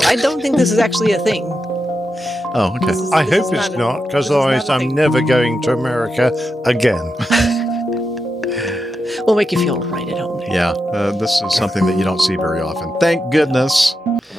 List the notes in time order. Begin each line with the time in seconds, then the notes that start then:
0.00 A#4
0.19 F#5
0.56 F3 F4
0.95 C6
1.13 C5 F5
1.51 F#5
1.70 C5
1.89 F5
2.26 F5
2.45 C6
2.81 F#3 F#4 C6
3.20 C6
3.39 C#5 F#5
3.76 G#5
3.96 C#5
4.14 F#5
4.51 F#5
4.69 C6
5.05 D#3 D#4 A#5
5.44 A#5
5.63 A#4 D#5
6.01 F5
6.19 A#4
6.38 D#5
6.75 D#5
6.94 C6
7.30 A#3 F5
7.68 F5
7.88 F4 A#4
8.25 C5
8.43 F4
8.63 A#4
8.99 A#4
9.18 F#5
9.55 F3 F4 C6
9.93 C6
10.13 C5 F5
10.50 F#5
10.69 C5
10.88 F5
11.25 F5
11.44 C6
11.81 F#3 F#4 C6
12.19 C6
12.39 C#5 F#5
12.76 G#5
12.95 C#5
13.13 F#5
13.51 F#5
13.70 C6
14.06 A#3 F5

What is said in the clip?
I don't think this is actually a thing. Oh, okay. Is- I hope is it's not a- not, because this is not otherwise a I'm thing. never going to America again. We'll make you feel right at home. Yeah, uh, this is something that you don't see very often. Thank goodness.